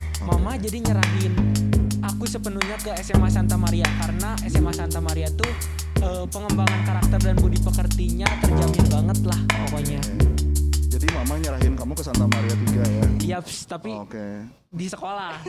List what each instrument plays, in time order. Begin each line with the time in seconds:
Already playing: upright bass D#2
0.15 open hi-hat, cabasa
0.32 kick, cabasa
0.50 cabasa
0.68 cabasa
0.85 upright bass G#2, open hi-hat, cabasa
1.03 finger snap, cabasa
1.21 open hi-hat, cabasa
1.37 upright bass G#1
1.55 open hi-hat, cabasa
1.73 kick, cabasa
1.91 open hi-hat, cabasa
2.09 cabasa
2.26 open hi-hat, cabasa
2.44 cabasa
2.61 finger snap, cabasa
2.79 cabasa
2.97 open hi-hat, cabasa
3.14 upright bass G#1, kick, cabasa
3.32 cabasa
3.50 cabasa
3.67 open hi-hat, cabasa
3.85 finger snap, cabasa
4.02 open hi-hat, cabasa
4.20 cabasa
4.38 open hi-hat, cabasa
4.55 upright bass D#2, kick, cabasa
4.73 open hi-hat, cabasa
4.91 cabasa
5.09 open hi-hat, cabasa
5.26 cabasa
5.43 finger snap, kick, cabasa
5.46 cabasa
5.48 cabasa
5.50 cabasa
5.53 cabasa
5.55 cabasa
5.57 cabasa
5.59 cabasa
5.61 cabasa
5.79 open hi-hat, cabasa
5.96 kick, cabasa
6.14 cabasa
6.32 cabasa
6.49 upright bass G#2, open hi-hat, cabasa
6.67 finger snap, cabasa
6.85 cabasa
7.02 upright bass G#1, cabasa
7.21 open hi-hat, cabasa
7.38 kick, cabasa
7.56 open hi-hat, cabasa
7.62 cabasa
7.68 cabasa
7.74 cabasa
7.86 cabasa
7.91 open hi-hat, cabasa
8.08 upright bass A#1, cabasa
8.26 finger snap, kick, cabasa
8.44 upright bass D#2, cabasa
8.62 open hi-hat, cabasa
8.68 open hi-hat
8.74 open hi-hat
8.79 upright bass G#1, kick, open hi-hat, cabasa
8.85 open hi-hat
8.91 open hi-hat
8.97 cabasa
9.15 cabasa
9.32 open hi-hat, cabasa
9.50 finger snap, cabasa
9.67 open hi-hat
9.77 cabasa
9.85 cabasa
10.03 open hi-hat, cabasa
10.20 upright bass D2, kick, cabasa
10.38 open hi-hat, cabasa
10.56 cabasa
10.73 open hi-hat, cabasa
10.82 cabasa
10.91 cabasa
11.00 cabasa
11.08 finger snap, kick, cabasa
11.26 cabasa
11.44 open hi-hat, cabasa
11.61 kick, cabasa
11.80 cabasa
11.97 cabasa
12.14 upright bass G#2, open hi-hat, cabasa
12.32 finger snap, cabasa
12.49 open hi-hat, cabasa
12.67 upright bass G#1, cabasa
12.85 open hi-hat, cabasa
13.03 kick, cabasa
13.20 open hi-hat, cabasa